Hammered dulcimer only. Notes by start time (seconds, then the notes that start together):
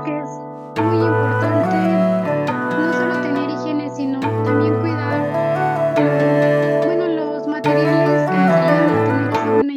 Already playing: A3 B3 D4 E4
0.77 A3
1.00 B3
1.42 E4
1.63 F#4
2.22 D4 E4
2.48 B3
3.35 B3
4.23 A3
4.38 D4
4.46 B3
5.12 D4
5.34 E4
5.56 F#4
5.76 E4
5.91 E4
5.96 D4
7.65 D4
7.85 E4
8.06 D4
8.27 F#4
8.49 E4
8.68 D4
9.26 B3
9.32 A3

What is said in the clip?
que es muy importante no solo tener higiene, sino también cuidar lo, bueno, los materiales que nos ayudan a tener esa buena